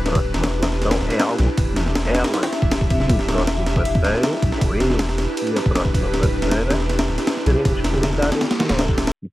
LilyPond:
<<
  \new Staff \with { instrumentName = "Analog synth pad" } { \time 4/4 \key e \minor \tempo 4 = 158 << { b'1 | e''1~ | e''1 | b'1~ |
b'1 | a'1 | } \\ { <d' e' g'>1~ | <d' e' g'>1~ | <d' e' g'>1~ | <d' e' g'>1~ |
<d' e' g'>1~ | <d' e' g'>1 | } >> }
  \new Staff \with { instrumentName = "Sub bass" } { \clef bass \time 4/4 \key e \minor d,,8. e,,4.~ e,,16 d,,16 r8. b,,16 r16 | e,,4.~ e,,16 r4 d,,4~ d,,16~ | d,,8. e,,4.~ e,,16 d,,16 r8. b,,16 r16 | e,,4.~ e,,16 r4 d,,4~ d,,16~ |
d,,8. e,,4.~ e,,16 d,,16 r8. b,,16 r16 | e,,4.~ e,,16 r4 d,,4~ d,,16 | }
  \new DrumStaff \with { instrumentName = "Drums" } \drummode { \time 4/4 <cymr sn>16 <bd cymr>8 <cymr sn>16 <cymr sn>8 <cymr sn>16 sn16 <cymr sn>16 <cymr sn>16 sn16 <cymr sn>16 <cymr sn>16 sn16 <cymr sn>8 | <bd cymr>8 <cymr sn>16 sn16 <cymr sn>16 sn16 <cymr sn>16 <cymr sn>16 <cymr sn>16 <cymr sn>16 <cymr sn>16 bd16 <cymr sn>16 bd16 <bd cymr>16 sn16 | <bd cymr>16 sn16 <cymr sn>16 sn16 <cymr sn>8 <cymr sn>16 bd16 cymr16 bd16 <cymr sn>16 sn16 <cymr sn>16 sn16 <bd cymr>16 sn16 | <bd cymr>8 <cymr sn>16 sn16 <cymr sn>16 sn16 <cymr sn>8 cymr16 cymr16 <cymr sn>16 bd16 <cymr sn>16 bd16 <bd cymr>8 |
<cymr sn>16 <bd cymr>8 <cymr sn>16 <cymr sn>8 <cymr sn>16 sn16 <cymr sn>16 <cymr sn>16 sn16 <cymr sn>16 <cymr sn>16 sn16 <cymr sn>8 | <bd cymr>8 <cymr sn>16 sn16 <cymr sn>16 sn16 <cymr sn>16 <cymr sn>16 <cymr sn>16 <cymr sn>16 <cymr sn>16 <cymr sn>16 <cymr sn>16 bd16 <cymr sn>16 <cymr sn>16 | }
>>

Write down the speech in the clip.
próxima relação é algo que ela e o próximo parceiro, ou eu e a próxima parceira, teremos que lidar entre nós. E